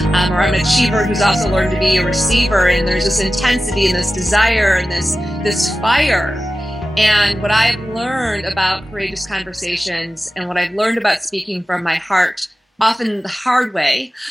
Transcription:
Already playing: clean electric guitar D#3 A#3 D#4, analog synth pad D#3
0.03 analog synth bass G#1, clean electric guitar G#2 A#4, analog synth pad G#3 B3 G#4
0.34 clean electric guitar D#4, soft synth lead D#5
0.46 analog synth bass A#1
0.61 clean electric guitar A#4, soft synth lead F#5
0.90 clean electric guitar D#4
1.17 clean electric guitar B3, soft synth lead F5
1.45 analog synth bass G#1, clean electric guitar G#4, soft synth lead D#5
1.60 clean electric guitar A#4
1.74 clean electric guitar D#4
2.03 clean electric guitar A#4, soft synth lead C#5
2.30 analog synth bass G#1, clean electric guitar G#2, soft synth lead B4
2.59 clean electric guitar D#4
2.72 analog synth bass F#1
3.16 clean electric guitar D#4
3.43 clean electric guitar B3
3.71 analog synth bass G#1, clean electric guitar A#4
4.00 clean electric guitar C#4
4.15 clean electric guitar D#4
4.27 analog synth bass B1, clean electric guitar A#4
4.56 analog synth bass C#2, clean electric guitar C#3 D#4, analog synth pad C#3 F3 D#4 F4, vibraphone G#5
4.85 clean electric guitar G#3, soft synth lead D#5
4.98 analog synth bass D#2
5.13 clean electric guitar D#4
5.17 soft synth lead F5
5.40 clean electric guitar G#3
5.45 soft synth lead F#5
5.69 clean electric guitar F3, soft synth lead G#5, vibraphone A#5
5.97 analog synth bass C#2, clean electric guitar D#4, soft synth lead F#5
6.26 clean electric guitar G#3, soft synth lead F#5
6.54 clean electric guitar D#4, soft synth lead F5
6.81 analog synth bass D#2, analog synth pad A#2 D#3 F#3 F#4, clean electric guitar D#3 D#4, vibraphone D#5
6.86 soft synth lead D#5
7.11 clean electric guitar G#3
7.25 analog synth bass C#2, clean electric guitar A#3
7.40 clean electric guitar D#4
7.68 clean electric guitar A#3
7.96 clean electric guitar F#3
8.24 analog synth bass D#2, clean electric guitar D#4
8.53 clean electric guitar A#3
8.81 analog synth bass F#1, clean electric guitar C#4, vibraphone F#5
8.96 clean electric guitar D#4
9.09 analog synth bass G#1, clean electric guitar G#2 A#4, analog synth pad G#3 B3 A#4
9.38 clean electric guitar D#4
9.43 soft synth lead C#5
9.53 analog synth bass A#1
9.66 clean electric guitar A#4
9.70 soft synth lead F5
9.95 clean electric guitar D#4, soft synth lead D#5
10.24 clean electric guitar B3, soft synth lead D#5
10.51 analog synth bass G#1, clean electric guitar A#4
10.79 clean electric guitar C#4
10.93 clean electric guitar D#4
11.08 clean electric guitar A#4
11.36 analog synth bass G#1, clean electric guitar G#2 A#4
11.64 clean electric guitar D#4
11.79 analog synth bass F#1
11.93 clean electric guitar G#4
12.07 clean electric guitar A#4
12.21 clean electric guitar D#4
12.50 clean electric guitar B3, vibraphone G#5
12.78 analog synth bass G#1, clean electric guitar A#4
13.06 clean electric guitar D#4
13.33 analog synth bass F#1, clean electric guitar A#4

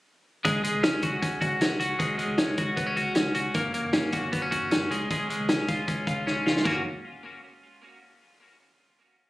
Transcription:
0.45 picked electric bass C#2, clean electric guitar G#3, kick, closed hi-hat
0.64 clean electric guitar G#3, closed hi-hat
0.74 picked electric bass C#2
0.83 picked electric bass C#2, clean electric guitar C#4, snare, closed hi-hat
1.02 picked electric bass C#2, clean electric guitar F#4, kick, closed hi-hat
1.22 picked electric bass C#2, clean electric guitar C#4, kick, closed hi-hat
1.41 picked electric bass C#2, clean electric guitar F#4, kick, closed hi-hat
1.60 picked electric bass C#2, clean electric guitar C#4, snare, closed hi-hat
1.80 picked electric bass C#2, clean electric guitar F#4, closed hi-hat
1.99 picked electric bass C#2, clean electric guitar G#3, kick, closed hi-hat
2.18 clean electric guitar G#3, closed hi-hat
2.28 picked electric bass C#2
2.38 picked electric bass C#2, clean electric guitar C#4, snare, closed hi-hat
2.57 picked electric bass C#2, clean electric guitar F#4, kick, closed hi-hat
2.77 picked electric bass C#2, clean electric guitar B3, kick, closed hi-hat
2.87 clean electric guitar C#4
2.96 picked electric bass C#2, clean electric guitar F#4, closed hi-hat
3.15 picked electric bass C#2, clean electric guitar C#4, snare, closed hi-hat
3.35 picked electric bass C#2, clean electric guitar F#4, closed hi-hat
3.54 picked electric bass F#1, clean electric guitar A#3, kick, closed hi-hat
3.74 clean electric guitar A#3, closed hi-hat
3.84 picked electric bass F#1
3.93 picked electric bass F#1, clean electric guitar C#4, snare, closed hi-hat
4.12 picked electric bass F#1, clean electric guitar F#4, kick, closed hi-hat
4.32 picked electric bass F#1, clean electric guitar B3, kick, closed hi-hat
4.42 clean electric guitar C#4
4.51 picked electric bass F#1, clean electric guitar F#4, kick, closed hi-hat
4.71 picked electric bass F#1, clean electric guitar C#4, snare, closed hi-hat
4.91 picked electric bass C#2, clean electric guitar G#3, closed hi-hat
5.10 clean electric guitar G#3, kick, closed hi-hat
5.30 clean electric guitar G#3, closed hi-hat
5.40 picked electric bass C#2
5.49 picked electric bass C#2, clean electric guitar C#4, snare, closed hi-hat
5.68 picked electric bass C#2, clean electric guitar F4, kick, snare, closed hi-hat
5.88 picked electric bass C#2, clean electric guitar C#4, kick, closed hi-hat
6.07 picked electric bass C#2, clean electric guitar F4, kick, closed hi-hat
6.27 picked electric bass C#2, clean electric guitar C#4, snare
6.46 picked electric bass C#2, clean electric guitar F4, snare
6.56 snare
6.65 picked electric bass F#1, clean electric guitar A#3 C#4 F#4, kick, crash

